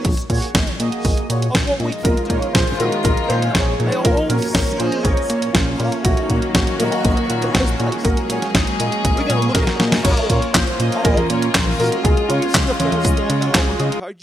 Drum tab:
CC |----------------|----------------|----------------|----------------|
HH |xxxxxxxxxxxxxxxx|xxxxxxxxxxxxx-xx|xxxxxxxxxxxxx-xx|xxxxxxxxxxxxx-xx|
CP |----------------|----------------|----------------|----------------|
SD |----o-------o---|----o-------o---|----o-------o---|----o-------o---|
CG |----------------|----------------|----------------|----------------|
BD |o-o-o---o---o---|o-o-o---o---o---|o---o---o---o---|o-o-o---o---o---|

CC |----------------|x---------------|----------------|
HH |xxxxxxxxxxxxxxxx|xxxxxxxxxxxxx-xx|xxxxxxxxxxxxx-xx|
CP |----------------|----x-------x---|----x-------x---|
SD |---oo-------oooo|----o-------o---|----o-------o---|
CG |----------------|---------o---o--|------oo--------|
BD |o---o---o---o---|o-o-o---o---o---|o---o---o---o---|